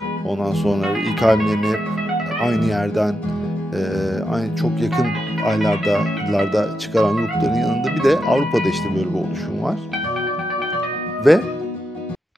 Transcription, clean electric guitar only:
Already playing: B4
0.83 F#4
0.95 G#4
1.06 B4
1.18 G#4
1.28 B4
1.40 C#5
1.52 B4
1.63 C#5
1.74 E5
1.86 C#5
1.98 E5
2.09 F#5
2.20 E5
2.31 E5
4.93 F#4
5.05 G#4
5.15 B4
5.27 G#4
5.38 B4
5.50 C#5
5.61 B4
5.72 C#5
5.83 E5
5.95 C#5
6.06 E5
6.17 F#5
6.28 E5
6.39 E5
6.97 C#5
7.18 E5
7.31 F#5
7.87 E5
8.00 C#5
8.22 B4
8.35 B4
8.56 B4
9.93 G5
10.04 D5
10.16 G5
10.27 D5
10.39 G5
10.50 D5
10.62 G5
10.73 D5
10.83 D#5

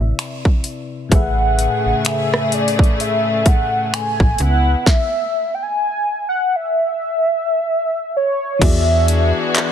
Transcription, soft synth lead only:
Already playing: E5
1.14 F#5
2.08 E5
2.54 D5
3.01 E5
3.48 F#5
3.94 G#5
4.42 F#5
4.89 E5
5.54 G5
5.63 G#5
6.29 F#5
6.56 E5
8.16 C#5
8.63 E5

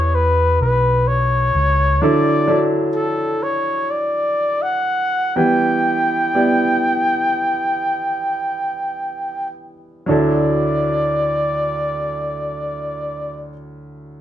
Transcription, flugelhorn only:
Already playing: C#5
0.15 B4
0.61 B4
1.07 C#5
2.02 D5
2.95 A4
3.43 C#5
3.90 D5
4.62 F#5
5.36 G5
10.10 D5

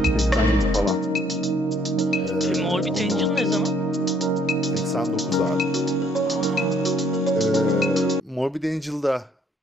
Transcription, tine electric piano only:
Already playing: G#3 C4 D#4 A#4
0.86 F#3 C#4 D#4 A#4
1.97 F#3 C#4 D#4 A#4
3.08 F#3 C#4 D#4 A#4
4.19 F#3 C#4 D#4 A#4
5.31 F#3 C#4 D#4 A#4
6.41 F#3 C#4 D#4 A#4
7.53 F#3 C#4 D#4 A#4

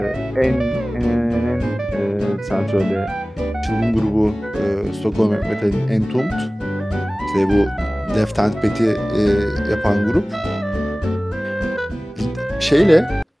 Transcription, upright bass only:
Already playing: B1
0.14 A1
0.42 C#2
0.71 B1
1.00 D2
1.30 E2
1.60 G#2
1.88 A2
2.19 B2
2.48 G#2
2.78 F#2
3.07 E2
3.37 D2
3.65 A1
3.93 C#2
4.23 D2
4.53 E2
4.82 F#2
5.11 G2
5.41 A2
5.71 C3
6.00 D3
6.30 A2
6.60 G2
6.90 F#2
7.19 D2
7.49 B1
7.77 C#2
8.08 A1
8.37 F#1
8.67 A#1
8.96 B1
9.25 C#2
9.55 D2
9.84 F#2
10.14 A2
10.43 G2
10.72 D2
11.01 F#2
11.31 G2
11.61 E2
11.90 C#2
12.07 muted upright bass stroke
12.20 B1
12.50 A1
12.79 E1
13.09 G1

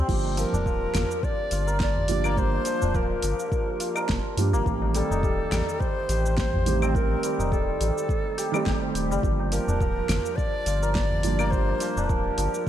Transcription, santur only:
Already playing: G3 C4 D#4 G4 C5
0.37 F3
0.54 D4
0.66 F3
0.95 F3
1.52 F4
1.67 A#4
2.25 A#3
2.66 F3
2.82 D4
2.94 F3
3.23 F3
3.80 F4
3.96 A#4
4.53 A#3
4.95 G3
5.11 D#4
5.24 G3
5.52 G3
6.10 G4
6.25 C5
6.82 C4
7.24 G3
7.39 D#4
7.52 G3
7.80 G3
8.38 G4
8.53 G3
8.66 G4
8.82 C5
9.11 G3
9.52 F3
9.68 D4
9.81 F3
10.10 F3
10.67 F4
10.82 A#4
11.39 A#3
11.81 F3
11.97 D4
12.10 F3
12.38 F3

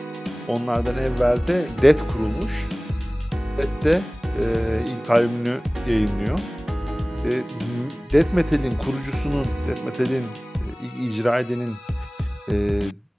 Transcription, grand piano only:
Already playing: D#3 G#3 B3 F#4
0.85 E3 A#3 C#4 F#4
1.78 G#2 E3 B3 D#4 G#4
1.97 G#2 E3 B3 D#4 G#4
3.32 D#3 G#3 B3 F#4
4.24 D#3 G#3 B3 F#4
4.55 D#3 G#3 B3 F#4
5.75 E3 A#3 C#4 F#4
6.68 G#2 E3 B3 D#4 G#4
6.87 G#2 E3 B3 D#4 G#4
8.22 D#3 G#3 B3 F#4
9.13 D#3 G#3 B3 F#4
9.45 D#3 G#3 B3 F#4

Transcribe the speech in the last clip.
onlardan evvel de Death kurulmuş. Death de e, ilk albümünü yayınlıyor. E, m- Death Metal'in kurucusunun, Death Metal'in e, ilk icra edenin e,